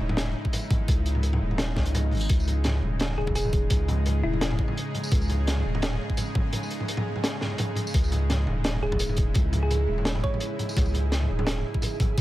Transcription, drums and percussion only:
0.09 mid tom medium
0.17 snare loud
0.17 closed hi-hat medium
0.27 mid tom medium
0.45 kick medium
0.53 closed hi-hat medium
0.53 mid tom medium
0.53 tambourine medium
0.70 kick loud
0.70 closed hi-hat medium
0.70 mid tom medium
0.88 kick loud
0.88 closed hi-hat medium
0.88 mid tom medium
1.06 closed hi-hat soft
1.15 mid tom medium
1.23 closed hi-hat medium
1.33 mid tom medium
1.51 mid tom medium
1.58 snare loud
1.58 closed hi-hat medium
1.76 kick medium
1.76 snare medium
1.76 mid tom medium
1.86 closed hi-hat medium
1.95 closed hi-hat medium
1.95 mid tom medium
2.12 closed hi-hat soft
2.12 mid tom soft
2.15 closed hi-hat soft
2.17 closed hi-hat soft
2.20 closed hi-hat soft
2.20 tambourine medium
2.29 kick loud
2.29 closed hi-hat medium
2.40 tambourine soft
2.47 closed hi-hat soft
2.47 mid tom soft
2.64 snare medium
2.64 closed hi-hat medium
2.64 mid tom medium
2.83 mid tom soft
3.00 snare loud
3.00 closed hi-hat medium
3.10 mid tom soft
3.27 kick medium
3.27 mid tom medium
3.35 closed hi-hat medium
3.35 tambourine medium
3.45 mid tom medium
3.53 kick loud
3.53 closed hi-hat soft
3.70 kick loud
3.70 closed hi-hat medium
3.70 mid tom soft
3.88 closed hi-hat medium
3.88 mid tom medium
4.06 closed hi-hat medium
4.06 mid tom medium
4.33 mid tom soft
4.41 snare loud
4.41 closed hi-hat medium
4.51 mid tom medium
4.59 kick medium
4.68 mid tom medium
4.77 closed hi-hat medium
4.94 closed hi-hat medium
4.94 mid tom soft
5.03 tambourine medium
5.12 kick loud
5.12 closed hi-hat loud
5.12 mid tom medium
5.22 tambourine soft
5.29 closed hi-hat soft
5.29 mid tom medium
5.47 snare medium
5.47 closed hi-hat medium
5.57 mid tom medium
5.75 mid tom medium
5.82 snare loud
5.82 closed hi-hat medium
5.93 mid tom medium
6.10 kick medium
6.17 closed hi-hat medium
6.17 mid tom medium
6.17 tambourine medium
6.35 kick loud
6.35 mid tom medium
6.53 closed hi-hat medium
6.53 mid tom medium
6.63 tambourine soft
6.70 closed hi-hat medium
6.80 mid tom medium
6.88 closed hi-hat medium
6.97 mid tom medium
7.16 mid tom medium
7.24 snare loud
7.24 closed hi-hat medium
7.41 snare medium
7.41 mid tom medium
7.47 mid tom soft
7.52 mid tom soft
7.56 closed hi-hat medium
7.56 mid tom soft
7.59 mid tom medium
7.76 closed hi-hat medium
7.76 mid tom medium
7.87 tambourine medium
7.94 kick loud
7.94 closed hi-hat medium
8.04 tambourine soft
8.12 closed hi-hat medium
8.12 mid tom medium
8.30 snare medium
8.30 closed hi-hat medium
8.30 mid tom medium
8.47 mid tom medium
8.64 snare loud
8.64 closed hi-hat medium
8.74 mid tom medium
8.92 kick medium
8.92 mid tom medium
8.99 closed hi-hat medium
8.99 tambourine medium
9.09 mid tom medium
9.17 kick loud
9.17 closed hi-hat medium
9.34 kick loud
9.34 closed hi-hat medium
9.34 mid tom soft
9.53 closed hi-hat medium
9.53 mid tom medium
9.71 closed hi-hat medium
9.71 mid tom medium
9.98 mid tom medium
10.05 snare loud
10.05 closed hi-hat medium
10.15 mid tom medium
10.24 kick medium
10.34 mid tom medium
10.40 closed hi-hat medium
10.59 closed hi-hat medium
10.59 mid tom medium
10.69 tambourine medium
10.77 kick loud
10.77 closed hi-hat medium
10.77 mid tom medium
10.86 tambourine soft
10.94 closed hi-hat medium
10.94 mid tom medium
11.12 snare medium
11.12 closed hi-hat medium
11.22 mid tom medium
11.39 mid tom medium
11.47 snare loud
11.47 closed hi-hat loud
11.58 mid tom medium
11.74 kick medium
11.82 closed hi-hat medium
11.82 mid tom medium
11.82 tambourine medium
12.00 kick loud
12.00 closed hi-hat medium
12.00 mid tom medium

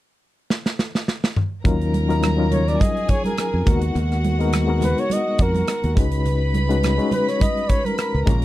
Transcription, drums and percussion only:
0.50 snare medium
0.66 snare medium
0.79 snare medium
0.95 snare medium
1.08 snare medium
1.24 snare medium
1.36 mid tom medium
1.65 kick loud
1.65 closed hi-hat medium
1.65 muted conga soft
1.65 low conga medium
1.81 closed hi-hat soft
1.94 closed hi-hat medium
1.94 muted conga soft
1.94 high conga medium
2.10 closed hi-hat soft
2.23 cross-stick medium
2.23 closed hi-hat medium
2.23 muted conga soft
2.23 high conga medium
2.52 closed hi-hat medium
2.52 muted conga soft
2.52 high conga medium
2.52 low conga medium
2.68 cross-stick soft
2.68 closed hi-hat soft
2.80 kick medium
2.80 closed hi-hat medium
2.80 muted conga soft
2.80 high conga medium
2.97 closed hi-hat soft
3.09 kick medium
3.09 closed hi-hat medium
3.09 muted conga soft
3.25 closed hi-hat soft
3.25 high conga medium
3.37 cross-stick medium
3.37 closed hi-hat medium
3.37 muted conga soft
3.66 kick medium
3.66 closed hi-hat medium
3.66 muted conga soft
3.66 low conga medium
3.82 closed hi-hat soft
3.95 closed hi-hat medium
3.95 low conga medium
4.12 cross-stick soft
4.12 closed hi-hat soft
4.24 closed hi-hat medium
4.24 muted conga soft
4.24 high conga medium
4.41 closed hi-hat soft
4.53 cross-stick medium
4.53 closed hi-hat medium
4.53 high conga medium
4.81 closed hi-hat medium
4.81 high conga medium
4.81 low conga medium
4.98 closed hi-hat soft
5.10 closed hi-hat medium
5.10 muted conga soft
5.10 high conga medium
5.39 kick medium
5.39 closed hi-hat medium
5.54 closed hi-hat soft
5.54 high conga medium
5.67 cross-stick medium
5.67 closed hi-hat medium
5.67 muted conga soft
5.84 closed hi-hat soft
5.97 kick medium
5.97 closed hi-hat medium
5.97 low conga medium
6.12 closed hi-hat medium
6.25 closed hi-hat medium
6.25 muted conga soft
6.25 low conga medium
6.54 closed hi-hat medium
6.54 high conga medium
6.71 closed hi-hat soft
6.83 cross-stick medium
6.83 closed hi-hat medium
6.83 muted conga soft
6.83 high conga medium
6.99 closed hi-hat soft
7.11 closed hi-hat medium
7.11 muted conga soft
7.11 high conga medium
7.11 low conga medium
7.29 cross-stick soft
7.29 closed hi-hat soft
7.40 kick medium
7.40 closed hi-hat medium
7.40 muted conga soft
7.40 high conga medium
7.57 closed hi-hat soft
7.69 kick medium
7.69 closed hi-hat medium
7.85 closed hi-hat soft
7.85 high conga medium
7.98 cross-stick medium
7.98 closed hi-hat medium
7.98 muted conga soft
8.27 kick loud
8.27 closed hi-hat medium
8.27 muted conga soft
8.27 low conga medium

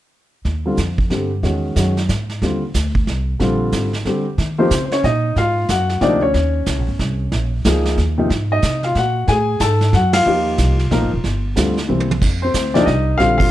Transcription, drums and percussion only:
0.45 brush sweep soft
0.45 kick soft
0.45 snare soft
0.77 kick soft
0.77 snare soft
0.77 hi-hat pedal soft
0.98 kick medium
1.10 kick soft
1.10 snare soft
1.43 brush sweep soft
1.43 kick soft
1.43 snare soft
1.76 kick soft
1.76 snare soft
1.76 hi-hat pedal medium
1.97 snare soft
2.09 kick soft
2.09 snare soft
2.09 hi-hat pedal soft
2.30 snare soft
2.42 brush sweep soft
2.42 kick soft
2.42 snare soft
2.74 kick soft
2.74 snare soft
2.74 hi-hat pedal medium
2.95 kick medium
3.07 kick soft
3.07 snare soft
3.40 brush sweep soft
3.40 kick soft
3.40 snare soft
3.72 kick soft
3.72 snare soft
3.72 hi-hat pedal soft
3.93 snare soft
4.05 kick soft
4.05 snare soft
4.38 brush sweep soft
4.38 kick soft
4.38 snare soft
4.71 kick soft
4.71 snare medium
4.71 hi-hat pedal medium
4.92 snare soft
5.04 kick soft
5.04 snare soft
5.36 brush sweep soft
5.36 kick soft
5.36 snare soft
5.69 kick soft
5.69 snare medium
5.69 hi-hat pedal medium
5.89 snare soft
6.01 kick soft
6.01 snare soft
6.34 brush sweep soft
6.34 kick soft
6.34 snare soft
6.66 kick soft
6.66 snare medium
6.66 hi-hat pedal medium
6.99 kick soft
6.99 snare soft
7.32 brush sweep soft
7.32 kick soft
7.32 snare soft
7.65 kick soft
7.65 snare medium
7.65 hi-hat pedal medium
7.85 snare soft
7.98 kick soft
7.98 snare soft
8.30 brush sweep soft
8.30 kick soft
8.30 snare soft
8.62 kick soft
8.62 snare medium
8.62 hi-hat pedal medium
8.83 snare soft
8.95 kick soft
8.95 snare soft
9.28 brush sweep soft
9.28 kick soft
9.28 snare soft
9.60 kick soft
9.60 snare medium
9.60 hi-hat pedal medium
9.81 snare soft
9.93 kick soft
9.93 snare soft
10.13 snare medium
10.13 ride medium
10.26 brush sweep soft
10.58 kick soft
10.58 snare medium
10.58 hi-hat pedal medium
10.79 snare soft
10.91 kick soft
10.91 snare soft
11.24 brush sweep soft
11.24 kick soft
11.24 snare soft
11.56 kick soft
11.56 snare medium
11.56 hi-hat pedal soft
11.77 snare soft
12.00 high tom medium
12.11 high tom medium
12.22 brush sweep soft
12.22 kick medium
12.22 snare soft
12.22 crash medium
12.54 kick soft
12.54 snare medium
12.54 hi-hat pedal medium
12.75 snare soft
12.87 kick soft
12.87 snare soft
13.19 brush sweep soft
13.19 kick soft
13.19 snare soft
13.40 kick medium
13.40 ride medium

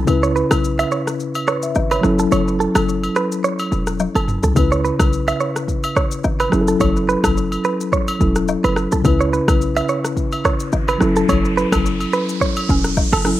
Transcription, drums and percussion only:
0.07 high agogo medium
0.07 shaker medium
0.23 shaker medium
0.36 shaker medium
0.51 cross-stick loud
0.51 high agogo medium
0.51 shaker medium
0.64 shaker medium
0.79 high agogo medium
0.79 shaker soft
0.91 shaker medium
1.07 cross-stick medium
1.07 shaker medium
1.20 shaker medium
1.34 high agogo medium
1.34 shaker soft
1.48 cross-stick medium
1.48 shaker medium
1.62 shaker loud
1.75 low woodblock medium
1.75 shaker medium
1.91 high agogo medium
1.91 shaker medium
2.03 cross-stick loud
2.03 shaker soft
2.19 shaker medium
2.32 high agogo medium
2.32 shaker medium
2.48 shaker medium
2.61 shaker medium
2.75 cross-stick loud
2.75 high agogo medium
2.75 shaker medium
2.89 shaker medium
3.04 high agogo medium
3.04 shaker soft
3.16 cross-stick medium
3.16 shaker medium
3.32 shaker medium
3.44 shaker medium
3.59 high agogo medium
3.59 shaker soft
3.72 shaker medium
3.87 cross-stick medium
3.87 shaker medium
3.99 high tom medium
3.99 low woodblock medium
3.99 shaker medium
4.15 high agogo medium
4.15 shaker medium
4.28 mid tom medium
4.28 shaker medium
4.43 floor tom medium
4.43 shaker loud
4.56 kick loud
4.56 high agogo medium
4.56 shaker medium
4.72 shaker medium
4.85 shaker medium
4.99 kick medium
4.99 cross-stick loud
4.99 high agogo medium
4.99 shaker medium
5.13 shaker medium
5.28 high agogo medium
5.28 shaker soft
5.40 shaker medium
5.56 cross-stick medium
5.56 shaker medium
5.68 kick medium
5.68 shaker medium
5.83 high agogo medium
5.83 shaker soft
5.96 kick loud
5.96 cross-stick medium
5.96 shaker medium
6.11 shaker loud
6.24 low woodblock medium
6.24 shaker medium
6.40 high agogo medium
6.40 shaker medium
6.52 cross-stick loud
6.52 shaker medium
6.67 shaker loud
6.80 kick loud
6.80 high agogo medium
6.80 shaker medium
6.96 shaker medium
7.09 shaker medium
7.24 kick medium
7.24 cross-stick loud
7.24 high agogo medium
7.24 shaker loud
7.37 shaker medium
7.52 high agogo medium
7.52 shaker soft
7.64 shaker medium
7.81 shaker loud
7.92 kick medium
7.92 shaker medium
8.08 high agogo medium
8.08 shaker soft
8.21 kick loud
8.21 shaker medium
8.36 cross-stick medium
8.36 shaker medium
8.48 low woodblock medium
8.48 shaker medium
8.64 high agogo medium
8.64 shaker medium
8.76 cross-stick loud
8.76 shaker medium
8.92 shaker loud
9.05 kick loud
9.05 high agogo medium
9.05 shaker medium
9.21 shaker medium
9.34 shaker medium
9.48 kick medium
9.48 cross-stick loud
9.48 high agogo medium
9.48 shaker medium
9.62 shaker medium
9.76 high agogo medium
9.76 shaker soft
9.89 shaker medium
10.05 cross-stick medium
10.05 shaker medium
10.17 kick medium
10.17 shaker medium
10.32 high agogo medium
10.32 shaker soft
10.45 kick medium
10.45 cross-stick medium
10.45 shaker medium
10.60 shaker loud
10.72 low woodblock medium
10.72 shaker medium
10.88 high agogo medium
10.88 shaker medium
11.01 cross-stick loud
11.01 shaker medium
11.16 shaker medium
11.29 kick loud
11.29 high agogo medium
11.29 shaker medium
11.45 shaker medium
11.58 shaker medium
11.72 kick medium
11.72 cross-stick loud
11.72 high agogo medium
11.72 shaker medium
11.86 shaker medium
12.01 high agogo medium
12.01 shaker soft
12.13 shaker medium
12.29 shaker loud
12.41 kick medium
12.41 shaker medium
12.56 high agogo medium
12.56 shaker soft
12.69 kick loud
12.69 shaker medium
12.84 cross-stick medium
12.84 shaker medium
12.97 kick loud
12.97 low woodblock medium
12.97 shaker medium
13.13 high agogo medium
13.13 shaker medium
13.25 cross-stick loud
13.25 shaker medium

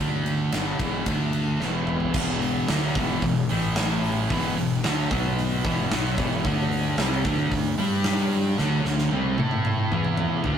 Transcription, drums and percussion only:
0.26 ride medium
0.52 snare loud
0.52 ride loud
0.80 kick loud
0.80 ride medium
1.06 kick loud
1.06 ride loud
1.33 ride medium
1.60 snare medium
1.87 mid tom medium
2.00 floor tom medium
2.14 kick loud
2.14 crash loud
2.41 open hi-hat medium
2.68 snare loud
2.68 open hi-hat medium
2.95 kick loud
2.95 open hi-hat medium
3.22 kick medium
3.22 open hi-hat medium
3.49 open hi-hat medium
3.76 snare loud
3.76 open hi-hat medium
3.90 snare soft
4.04 open hi-hat medium
4.30 kick medium
4.30 open hi-hat medium
4.57 open hi-hat medium
4.84 snare loud
4.84 open hi-hat medium
5.11 kick loud
5.11 open hi-hat medium
5.39 open hi-hat medium
5.65 kick loud
5.65 open hi-hat medium
5.91 snare loud
5.91 open hi-hat loud
6.05 snare soft
6.18 kick loud
6.18 open hi-hat medium
6.45 kick loud
6.45 open hi-hat medium
6.71 open hi-hat medium
6.98 snare loud
6.98 open hi-hat medium
7.25 kick loud
7.25 open hi-hat medium
7.51 kick medium
7.51 open hi-hat medium
7.78 open hi-hat medium
8.04 snare loud
8.04 open hi-hat loud
8.18 snare soft
8.31 open hi-hat medium
8.58 snare medium
8.85 snare medium
8.98 snare medium
9.11 high tom medium
9.38 high tom medium
9.51 mid tom medium
9.65 mid tom medium
9.92 mid tom loud
10.04 mid tom medium
10.17 mid tom loud
10.44 floor tom loud

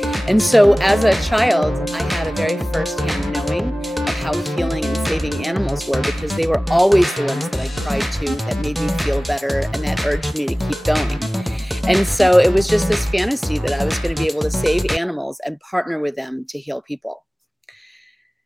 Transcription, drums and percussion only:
0.03 cross-stick medium
0.03 closed hi-hat medium
0.15 kick loud
0.15 clap loud
0.28 closed hi-hat soft
0.40 open hi-hat loud
0.52 closed hi-hat medium
0.64 kick loud
0.77 closed hi-hat soft
0.89 open hi-hat loud
1.01 closed hi-hat medium
1.13 kick loud
1.13 clap loud
1.26 closed hi-hat soft
1.38 cross-stick medium
1.38 open hi-hat loud
1.51 closed hi-hat medium
1.63 kick loud
1.87 open hi-hat loud
2.00 cross-stick medium
2.00 closed hi-hat medium
2.11 kick loud
2.11 clap loud
2.25 closed hi-hat soft
2.36 open hi-hat loud
2.49 closed hi-hat medium
2.61 kick loud
2.74 closed hi-hat medium
2.86 open hi-hat loud
2.98 cross-stick medium
2.98 closed hi-hat medium
3.10 kick loud
3.10 clap loud
3.23 closed hi-hat medium
3.35 cross-stick medium
3.35 open hi-hat loud
3.47 closed hi-hat medium
3.59 kick loud
3.84 open hi-hat loud
3.97 cross-stick medium
3.97 closed hi-hat medium
4.08 kick loud
4.08 clap loud
4.21 closed hi-hat soft
4.33 open hi-hat loud
4.46 closed hi-hat medium
4.58 kick loud
4.70 closed hi-hat medium
4.82 open hi-hat loud
4.95 closed hi-hat medium
5.06 kick loud
5.06 clap loud
5.20 closed hi-hat medium
5.32 cross-stick medium
5.32 open hi-hat medium
5.44 closed hi-hat medium
5.56 kick loud
5.69 closed hi-hat soft
5.81 open hi-hat loud
5.93 cross-stick medium
5.93 closed hi-hat medium
6.05 kick loud
6.05 clap loud
6.18 closed hi-hat soft
6.30 open hi-hat loud
6.42 kick medium
6.42 closed hi-hat medium
6.54 kick loud
6.67 closed hi-hat medium
6.79 open hi-hat loud
6.92 cross-stick medium
6.92 closed hi-hat medium
7.03 clap loud
7.16 closed hi-hat medium
7.28 cross-stick medium
7.28 open hi-hat medium
7.41 closed hi-hat medium
7.53 kick loud
7.53 closed hi-hat medium
7.53 crash loud
7.53 shaker medium
7.65 closed hi-hat soft
7.65 shaker soft
7.77 kick medium
7.77 cross-stick medium
7.77 open hi-hat loud
7.90 closed hi-hat medium
7.90 low conga medium
7.90 shaker medium
8.02 kick loud
8.02 clap loud
8.02 closed hi-hat medium
8.02 shaker medium
8.15 closed hi-hat soft
8.15 shaker soft
8.27 open hi-hat loud
8.39 closed hi-hat medium
8.39 shaker medium
8.51 kick loud
8.51 closed hi-hat medium
8.51 shaker medium
8.64 closed hi-hat soft
8.64 shaker soft
8.76 open hi-hat loud
8.88 closed hi-hat medium
8.88 low conga medium
8.88 shaker medium
9.00 kick loud
9.00 clap loud
9.00 closed hi-hat medium
9.00 shaker medium
9.13 closed hi-hat soft
9.13 shaker soft
9.25 open hi-hat loud
9.38 closed hi-hat medium
9.38 shaker medium
9.50 kick loud
9.50 closed hi-hat medium
9.50 shaker medium
9.62 closed hi-hat soft
9.62 shaker soft
9.74 kick medium
9.74 cross-stick medium
9.74 open hi-hat loud
9.87 closed hi-hat medium
9.87 low conga loud
9.87 shaker medium
9.98 kick loud
9.98 clap loud
9.98 closed hi-hat medium
9.98 shaker medium
10.11 closed hi-hat soft
10.11 shaker soft
10.23 open hi-hat loud
10.36 closed hi-hat medium
10.36 shaker medium
10.48 kick loud
10.48 closed hi-hat medium
10.48 shaker medium
10.61 closed hi-hat soft
10.61 low conga medium
10.61 shaker soft
10.72 cross-stick medium
10.72 open hi-hat loud
10.85 closed hi-hat medium
10.85 shaker medium
10.96 kick loud
10.96 clap loud
10.96 closed hi-hat medium
10.96 shaker medium
11.10 closed hi-hat soft
11.10 shaker soft
11.22 open hi-hat loud
11.34 closed hi-hat medium
11.34 low conga medium
11.34 shaker medium
11.46 kick loud
11.46 closed hi-hat medium
11.46 shaker medium
11.59 closed hi-hat soft
11.59 shaker soft
11.71 kick medium
11.71 cross-stick medium
11.71 open hi-hat loud
11.83 closed hi-hat medium
11.83 low conga loud
11.83 shaker medium
11.95 kick loud
11.95 clap loud
11.95 closed hi-hat medium
11.95 shaker medium
12.08 closed hi-hat soft
12.08 shaker soft
12.20 open hi-hat loud
12.33 closed hi-hat soft
12.33 shaker medium
12.45 kick loud
12.45 closed hi-hat medium
12.45 shaker medium
12.57 closed hi-hat soft
12.57 shaker soft
12.69 open hi-hat loud
12.82 closed hi-hat medium
12.82 low conga loud
12.82 shaker medium
12.93 kick loud
12.93 clap loud
12.93 closed hi-hat medium
12.93 shaker medium
13.06 closed hi-hat soft
13.06 shaker soft
13.18 open hi-hat loud
13.31 closed hi-hat medium
13.31 shaker medium
13.43 kick loud
13.43 closed hi-hat medium
13.43 shaker medium
13.56 closed hi-hat soft
13.56 shaker soft
13.67 kick medium
13.67 cross-stick medium
13.67 open hi-hat loud
13.80 closed hi-hat soft
13.80 low conga loud
13.80 shaker medium
13.92 kick loud
13.92 clap loud
13.92 closed hi-hat medium
13.92 shaker medium
14.05 closed hi-hat soft
14.05 shaker soft
14.17 open hi-hat loud
14.29 closed hi-hat soft
14.29 shaker medium
14.41 kick loud
14.41 closed hi-hat medium
14.41 shaker medium
14.54 closed hi-hat soft
14.54 low conga loud
14.54 shaker soft
14.66 cross-stick medium
14.66 open hi-hat loud
14.79 closed hi-hat medium
14.79 shaker medium
14.90 kick loud
14.90 clap loud
14.90 closed hi-hat medium
14.90 shaker medium

